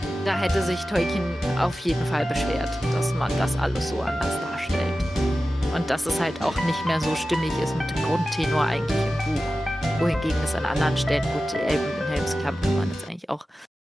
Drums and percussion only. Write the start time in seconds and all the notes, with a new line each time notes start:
0.02 kick, ride
0.49 kick, hi-hat pedal, ride
0.95 kick, ride
1.42 kick, hi-hat pedal, ride
1.73 ride
1.89 kick, ride
2.35 kick, hi-hat pedal, ride
2.66 ride
2.82 kick, ride
3.29 kick, hi-hat pedal, ride
3.75 kick, ride
4.22 kick, hi-hat pedal, ride
4.69 kick, snare, ride
5.00 kick, ride
5.16 kick, hi-hat pedal, ride
5.62 kick, ride
6.09 kick, hi-hat pedal, ride
6.40 snare
6.56 kick, ride
7.03 kick, hi-hat pedal, ride
7.34 ride
7.49 kick, ride
7.96 kick, hi-hat pedal, ride
8.27 ride
8.43 kick, ride
8.89 kick, hi-hat pedal, ride
9.20 ride
9.36 kick, ride
9.82 kick, hi-hat pedal, ride
10.13 kick
10.29 kick, ride
10.76 kick, hi-hat pedal, ride
11.23 kick, ride
11.69 kick, hi-hat pedal, ride
12.16 kick, ride
12.63 kick, hi-hat pedal, ride
12.93 ride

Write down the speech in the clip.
Da hätte sich Tolkien auf jeden Fall beschwert, dass man das alles so anders darstellt. Und dass es halt auch nicht mehr so stimmig ist mit dem Grundtenor eigentlich im Buch. Wohingegen es an anderen Stellen, gut, Elben in Helmsklamm kann man jetzt eigentlich auch.